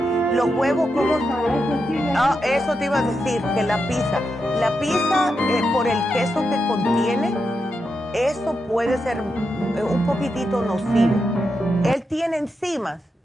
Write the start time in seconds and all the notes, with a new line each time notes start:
Already playing: F2 F4 A4
0.11 A3
0.28 C4
0.45 C3 A4
0.62 C4
0.70 C5
0.80 A3
0.96 D#2 A#3 C4 D#4 G4 C6
1.20 A#3 A#5
1.46 D2 G#3 A#3 F4 A#4 G#5
1.70 G3 G5
1.95 D#2 F3 F5
2.19 D#3 D#5
2.44 G3 A#3 G4 A#4 G5
2.93 C2 A#3 D#4 G4 C5 A#5
3.18 G#3 G#5
3.43 B1 G3 D4 G4 D5 G5
3.67 F3 F5
3.92 C2 D#3 D#5
4.16 C3 C5
4.40 D#3 C4 G4 D#5
4.90 G#2 C4 D#4 F4 D#5 D#6
5.14 D4 D6
5.37 G2 A#3 C4 D#4 D#5 C6
5.61 A#3 A#5
5.86 G#2 G#3 G#5
6.11 F3 F5
6.36 G#3 C4 D#4 D#5 G#5
6.84 A#2 A#3 G4 D#5 A#5
7.09 G#3 G#5
7.33 A#2 G3 A#3 G#4 D5 G5
7.71 F3 F5
7.83 D#2 D#3 D#5
8.35 A#3 G4 D#5
8.86 D#2 C4 G5
9.11 A#3 G4 D#5
9.36 D2 G#3 F5
9.61 G3 A#3 F4 F5
9.84 D#2 F3 F5
10.11 D#3 G3 G4 D#5
10.35 G3 G4 D#5
10.61 G3 G4 D#5
10.85 C2 A#3 D#5
11.10 G3 G#3 G4 D#5
11.35 B1 G3 D5
11.59 F3 G3 G4 D5
11.84 C2 D#3